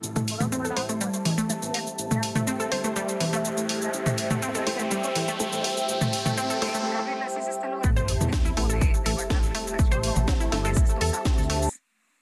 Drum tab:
HH |--o---o---o---o-|--o---o---o---o-|--o---o---o---o-|--o---o---------|
SH |xxxxxx-xxxxxxxxx|xxxxxx-xxxxxxxxx|xxxxxx-xxxxxxxxx|xxxxxx-x--------|
SD |----------------|----------------|----------------|----------------|
T2 |-o-o------------|-o-o------------|-o-o------------|-o-o------------|
BD |----------------|----------------|----------------|----------------|

HH |--o---o---o---o-|--o---o---o---o-|
SH |xxxxxx-xxxxxxxxx|xxxxxx-xxxxxxxxx|
SD |----o-------o---|----o-o-----o---|
T2 |-o-o------------|-o-o------------|
BD |o---o---o---o---|o---o---o---o---|